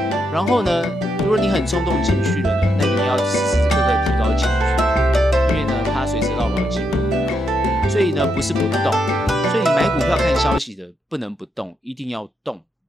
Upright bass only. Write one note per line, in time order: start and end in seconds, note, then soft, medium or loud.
0.00 0.59 G2 medium
0.65 1.15 B2 medium
1.19 2.03 C2 medium
2.09 2.42 G2 medium
2.44 2.61 F#2 medium
2.62 3.46 G2 medium
3.53 4.03 D2 medium
4.06 4.90 C2 medium
4.95 5.46 C2 loud
5.50 6.34 G1 loud
6.40 6.90 B1 loud
6.93 7.77 C2 medium
7.82 8.16 G2 medium
8.18 8.35 F#2 medium
8.37 9.21 G2 medium
9.27 9.77 B2 loud
9.81 10.58 C2 medium